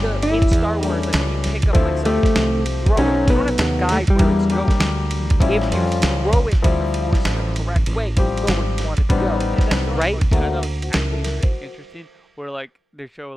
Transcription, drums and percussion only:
0.23 ride medium
0.42 kick medium
0.42 ride soft
0.52 kick loud
0.52 ride medium
0.83 ride medium
1.03 ride soft
1.13 snare loud
1.13 hi-hat pedal medium
1.13 ride medium
1.44 snare soft
1.44 ride medium
1.62 kick medium
1.62 ride soft
1.75 kick loud
1.75 ride medium
2.05 ride soft
2.23 kick medium
2.23 snare soft
2.23 ride soft
2.36 snare loud
2.36 hi-hat pedal medium
2.36 ride medium
2.66 ride medium
2.86 kick loud
2.86 ride soft
2.97 ride medium
3.28 kick medium
3.28 ride medium
3.48 ride soft
3.58 snare loud
3.58 hi-hat pedal medium
3.58 ride medium
3.89 snare soft
3.89 ride medium
4.07 kick loud
4.07 ride soft
4.19 kick loud
4.19 ride medium
4.50 ride soft
4.68 kick medium
4.68 snare soft
4.68 ride soft
4.80 snare loud
4.80 hi-hat pedal medium
4.80 ride medium
5.11 ride medium
5.30 kick medium
5.30 ride soft
5.41 kick loud
5.41 ride medium
5.61 snare soft
5.72 ride medium
5.92 ride soft
6.02 snare loud
6.02 hi-hat pedal medium
6.02 ride medium
6.33 kick loud
6.33 ride medium
6.52 kick medium
6.52 snare soft
6.52 ride soft
6.64 kick loud
6.64 ride medium
6.94 ride soft
7.13 kick medium
7.13 snare soft
7.13 ride soft
7.25 snare loud
7.25 hi-hat pedal soft
7.25 ride medium
7.56 ride soft
7.76 kick medium
7.76 ride soft
7.86 ride medium
8.17 kick medium
8.17 ride medium
8.37 ride soft
8.47 snare loud
8.47 hi-hat pedal medium
8.47 ride medium
8.78 snare soft
8.78 ride medium
8.97 kick medium
8.97 ride soft
9.10 kick loud
9.10 ride medium
9.40 ride soft
9.58 kick loud
9.58 snare soft
9.58 ride soft
9.71 snare loud
9.71 hi-hat pedal soft
9.71 ride medium
10.02 ride soft
10.21 kick medium
10.21 ride soft
10.31 kick loud
10.31 ride medium
10.63 ride medium
10.82 ride soft
10.93 snare loud
10.93 hi-hat pedal soft
10.93 ride medium
11.24 snare soft
11.24 ride soft
11.43 kick medium
11.43 ride soft

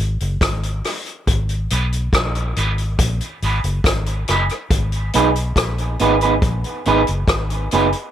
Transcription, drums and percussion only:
0.00 closed hi-hat soft
0.20 closed hi-hat medium
0.41 kick loud
0.41 cross-stick loud
0.41 closed hi-hat loud
0.63 closed hi-hat soft
0.84 cross-stick medium
0.84 open hi-hat medium
1.06 closed hi-hat soft
1.27 kick loud
1.27 closed hi-hat medium
1.49 closed hi-hat medium
1.70 closed hi-hat medium
1.92 closed hi-hat soft
2.13 kick medium
2.13 cross-stick loud
2.13 closed hi-hat medium
2.35 closed hi-hat medium
2.56 closed hi-hat medium
2.78 closed hi-hat medium
2.99 kick loud
2.99 closed hi-hat medium
3.21 closed hi-hat soft
3.42 closed hi-hat medium
3.64 closed hi-hat medium
3.84 kick loud
3.84 cross-stick loud
3.84 closed hi-hat medium
4.06 closed hi-hat medium
4.28 cross-stick medium
4.28 closed hi-hat medium
4.49 closed hi-hat soft
4.70 kick loud
4.70 closed hi-hat medium
4.92 closed hi-hat soft
5.13 closed hi-hat medium
5.36 closed hi-hat medium
5.56 kick loud
5.56 cross-stick loud
5.56 closed hi-hat medium
5.78 closed hi-hat soft
5.99 closed hi-hat medium
6.21 closed hi-hat medium
6.42 kick loud
6.42 closed hi-hat medium
6.64 closed hi-hat soft
6.85 closed hi-hat medium
7.07 closed hi-hat medium
7.28 kick loud
7.28 cross-stick loud
7.28 closed hi-hat medium
7.50 closed hi-hat medium
7.71 closed hi-hat medium
7.92 closed hi-hat medium

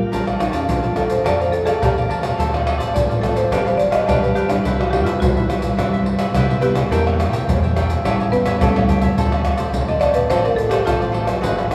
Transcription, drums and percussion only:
0.13 pandeiro medium
0.13 shaker medium
0.13 surdo medium
0.27 pandeiro soft
0.27 tamborim medium
0.27 shaker soft
0.40 pandeiro medium
0.40 tamborim medium
0.40 shaker medium
0.53 pandeiro medium
0.53 shaker medium
0.69 pandeiro medium
0.69 shaker medium
0.69 surdo loud
0.84 pandeiro soft
0.84 shaker soft
0.96 pandeiro medium
0.96 tamborim medium
0.96 shaker medium
1.10 pandeiro medium
1.10 shaker medium
1.26 pandeiro medium
1.26 tamborim medium
1.26 shaker medium
1.26 surdo medium
1.41 pandeiro soft
1.41 shaker soft
1.53 pandeiro medium
1.53 shaker medium
1.67 pandeiro medium
1.67 tamborim medium
1.67 shaker medium
1.83 pandeiro medium
1.83 tamborim medium
1.83 shaker medium
1.83 surdo loud
1.98 pandeiro soft
1.98 shaker soft
2.11 pandeiro medium
2.23 pandeiro medium
2.23 tamborim medium
2.23 shaker medium
2.40 pandeiro medium
2.40 shaker medium
2.40 surdo medium
2.54 pandeiro soft
2.54 tamborim medium
2.54 shaker soft
2.67 pandeiro medium
2.67 tamborim medium
2.80 pandeiro medium
2.80 shaker medium
2.96 pandeiro medium
2.96 shaker medium
2.96 surdo loud
3.11 pandeiro soft
3.11 shaker soft
3.23 pandeiro medium
3.23 tamborim medium
3.23 shaker medium
3.23 surdo medium
3.37 pandeiro medium
3.37 shaker medium
3.52 pandeiro medium
3.52 tamborim medium
3.52 shaker medium
3.52 surdo medium
3.67 pandeiro soft
3.67 shaker soft
3.79 pandeiro medium
3.79 shaker medium
3.92 pandeiro medium
3.92 tamborim medium
3.92 shaker medium
4.09 pandeiro medium
4.09 tamborim medium
4.09 shaker medium
4.09 surdo loud
4.24 pandeiro soft
4.24 shaker soft
4.36 pandeiro medium
4.36 shaker medium
4.50 pandeiro medium
4.50 tamborim medium
4.50 shaker medium
4.65 pandeiro medium
4.65 shaker medium
4.65 surdo medium
4.81 pandeiro soft
4.81 tamborim medium
4.81 shaker soft
4.93 pandeiro medium
4.93 tamborim medium
5.06 pandeiro medium
5.06 shaker medium
5.22 pandeiro medium
5.22 shaker medium
5.22 surdo loud
5.37 pandeiro soft
5.37 shaker soft
5.50 pandeiro medium
5.50 tamborim medium
5.50 shaker medium
5.50 surdo medium
5.62 pandeiro medium
5.62 shaker medium
5.79 pandeiro medium
5.79 tamborim medium
5.79 shaker medium
5.79 surdo medium
5.94 pandeiro soft
5.94 shaker soft
6.06 pandeiro medium
6.19 pandeiro medium
6.19 tamborim medium
6.19 shaker medium
6.34 pandeiro medium
6.34 tamborim medium
6.34 shaker medium
6.34 surdo medium
6.50 pandeiro soft
6.50 shaker soft
6.62 pandeiro medium
6.62 shaker medium
6.75 pandeiro medium
6.75 tamborim medium
6.75 shaker medium
6.92 pandeiro medium
6.92 shaker medium
6.92 surdo medium
7.07 pandeiro soft
7.07 tamborim medium
7.07 shaker soft
7.20 pandeiro medium
7.20 tamborim medium
7.20 shaker medium
7.33 pandeiro medium
7.33 shaker medium
7.49 pandeiro medium
7.49 shaker medium
7.49 surdo loud
7.64 pandeiro soft
7.64 shaker soft
7.76 pandeiro medium
7.76 tamborim medium
7.76 shaker medium
7.76 surdo medium
7.90 pandeiro medium
7.90 shaker medium
8.05 pandeiro medium
8.05 tamborim medium
8.05 shaker medium
8.05 surdo medium
8.20 pandeiro soft
8.20 shaker soft
8.33 pandeiro medium
8.33 shaker medium
8.46 pandeiro medium
8.46 tamborim medium
8.46 shaker medium
8.61 pandeiro medium
8.61 tamborim medium
8.61 shaker medium
8.61 surdo loud
8.76 pandeiro soft
8.76 tamborim medium
8.76 shaker soft
8.89 surdo medium
8.89 pandeiro medium
8.89 shaker medium
9.01 pandeiro medium
9.01 shaker medium
9.01 surdo medium
9.18 pandeiro medium
9.18 shaker medium
9.18 surdo medium
9.32 pandeiro soft
9.32 tamborim medium
9.32 shaker soft
9.45 pandeiro medium
9.45 tamborim medium
9.45 shaker medium
9.58 pandeiro medium
9.58 shaker medium
9.74 pandeiro medium
9.74 shaker medium
9.74 surdo loud
9.88 pandeiro soft
9.88 shaker soft
10.01 pandeiro medium
10.01 tamborim medium
10.01 shaker medium
10.01 surdo medium
10.14 pandeiro medium
10.14 shaker medium
10.30 pandeiro medium
10.30 tamborim medium
10.30 shaker medium
10.30 surdo medium
10.45 pandeiro soft
10.45 shaker soft
10.58 pandeiro medium
10.58 shaker medium
10.71 pandeiro medium
10.71 tamborim medium
10.71 shaker medium
10.87 pandeiro medium
10.87 tamborim medium
10.87 shaker medium
10.87 surdo medium
11.02 pandeiro soft
11.02 shaker soft
11.14 pandeiro medium
11.27 pandeiro medium
11.27 tamborim medium
11.27 shaker medium
11.44 pandeiro medium
11.44 shaker medium
11.44 surdo medium
11.59 pandeiro soft
11.59 tamborim medium
11.59 shaker soft
11.71 pandeiro medium
11.71 tamborim medium
11.71 shaker medium

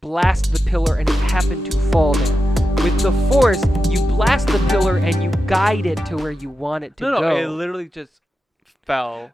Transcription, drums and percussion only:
0.23 kick loud
0.44 closed hi-hat medium
0.55 closed hi-hat soft
0.55 shaker medium
0.86 kick medium
0.86 closed hi-hat medium
1.08 snare loud
1.29 closed hi-hat medium
1.40 shaker medium
1.71 closed hi-hat medium
1.93 kick loud
2.14 snare medium
2.14 closed hi-hat medium
2.26 closed hi-hat soft
2.26 shaker medium
2.56 kick loud
2.56 closed hi-hat medium
2.78 snare loud
2.99 closed hi-hat medium
2.99 shaker medium
3.32 shaker medium
3.42 kick medium
3.42 closed hi-hat medium
3.53 shaker medium
3.63 kick loud
3.75 muted conga medium
3.84 closed hi-hat medium
3.84 high conga medium
3.96 closed hi-hat soft
3.96 muted conga medium
3.96 shaker medium
4.27 kick medium
4.27 closed hi-hat medium
4.27 muted conga medium
4.27 high conga medium
4.27 low conga medium
4.48 snare loud
4.48 muted conga medium
4.60 high conga medium
4.69 closed hi-hat medium
4.81 muted conga medium
4.81 shaker medium
5.02 muted conga medium
5.12 closed hi-hat medium
5.12 high conga medium
5.33 kick loud
5.33 muted conga medium
5.55 snare medium
5.55 closed hi-hat medium
5.55 muted conga soft
5.66 closed hi-hat soft
5.66 shaker medium
5.87 muted conga medium
5.97 kick loud
5.97 closed hi-hat medium
5.97 high conga medium
5.97 low conga medium
6.08 muted conga medium
6.18 snare loud
6.39 closed hi-hat medium
6.39 muted conga medium
6.39 shaker medium
6.51 low conga medium
6.61 muted conga medium
6.72 high conga medium
6.72 shaker medium
6.82 kick medium
6.82 closed hi-hat medium
6.93 muted conga medium
6.93 high conga loud
6.93 shaker medium

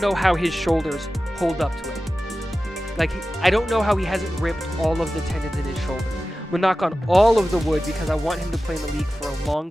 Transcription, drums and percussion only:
0.11 closed hi-hat soft
0.22 kick loud
0.22 closed hi-hat medium
0.34 closed hi-hat soft
0.45 open hi-hat medium
0.57 closed hi-hat soft
0.69 kick loud
0.69 closed hi-hat medium
0.80 closed hi-hat soft
0.92 open hi-hat loud
1.03 closed hi-hat soft
1.15 kick loud
1.15 closed hi-hat medium
1.26 closed hi-hat soft
1.38 open hi-hat medium
1.49 closed hi-hat soft
1.61 kick loud
1.61 closed hi-hat medium
1.72 closed hi-hat soft
1.84 open hi-hat loud
1.95 closed hi-hat soft
2.07 kick loud
2.07 closed hi-hat medium
2.19 closed hi-hat soft
2.30 open hi-hat medium
2.42 closed hi-hat soft
2.53 kick loud
2.53 closed hi-hat medium
2.65 closed hi-hat soft
2.76 open hi-hat loud
2.88 closed hi-hat soft
2.99 kick loud
2.99 closed hi-hat medium
3.11 closed hi-hat soft
3.22 open hi-hat loud
3.34 closed hi-hat soft
3.45 kick loud
3.45 closed hi-hat medium
3.57 closed hi-hat soft
3.68 open hi-hat loud
3.80 closed hi-hat soft
3.92 kick loud
3.92 closed hi-hat medium
4.03 closed hi-hat soft
4.15 open hi-hat loud
4.26 closed hi-hat soft
4.38 kick loud
4.38 closed hi-hat medium
4.49 closed hi-hat soft
4.61 open hi-hat loud
4.72 closed hi-hat soft
4.84 kick loud
4.84 closed hi-hat medium
4.95 closed hi-hat soft
5.07 open hi-hat loud
5.18 closed hi-hat soft
5.30 kick loud
5.30 closed hi-hat medium
5.42 closed hi-hat soft
5.53 kick loud
5.53 open hi-hat loud
5.65 closed hi-hat soft
5.76 kick loud
5.76 closed hi-hat medium
5.88 closed hi-hat soft
5.99 kick loud
5.99 open hi-hat loud
6.11 closed hi-hat soft
6.80 high tom medium
6.92 mid tom medium
7.03 mid tom medium
7.15 kick loud
7.15 closed hi-hat loud
7.15 crash loud
7.15 tambourine soft
7.26 closed hi-hat soft
7.26 tambourine soft
7.38 open hi-hat loud
7.38 tambourine medium
7.49 closed hi-hat soft
7.49 tambourine soft
7.61 kick loud
7.61 snare loud
7.61 closed hi-hat loud
7.72 closed hi-hat soft
7.72 tambourine soft
7.84 open hi-hat loud
7.84 tambourine medium
7.95 closed hi-hat soft
7.95 tambourine soft
8.07 kick loud
8.07 closed hi-hat loud
8.07 tambourine soft
8.19 closed hi-hat soft
8.19 tambourine soft
8.30 open hi-hat loud
8.30 tambourine medium
8.42 closed hi-hat soft
8.42 tambourine soft
8.53 kick loud
8.53 snare loud
8.53 closed hi-hat medium
8.53 tambourine soft
8.65 closed hi-hat soft
8.65 tambourine soft
8.76 open hi-hat medium
8.76 tambourine medium
8.88 closed hi-hat soft
8.88 tambourine soft
8.99 kick loud
8.99 closed hi-hat loud
8.99 tambourine soft
9.11 closed hi-hat soft
9.11 tambourine soft
9.22 open hi-hat loud
9.22 tambourine medium
9.34 closed hi-hat soft
9.34 tambourine soft
9.45 kick loud
9.45 snare loud
9.45 closed hi-hat medium
9.45 tambourine soft

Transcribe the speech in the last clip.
know how his shoulders hold up to it. Like he, I don't know how he hasn't ripped all of the tendons in his shoulders. I'm gonna knock on all of the wood because I want him to play in the league for a long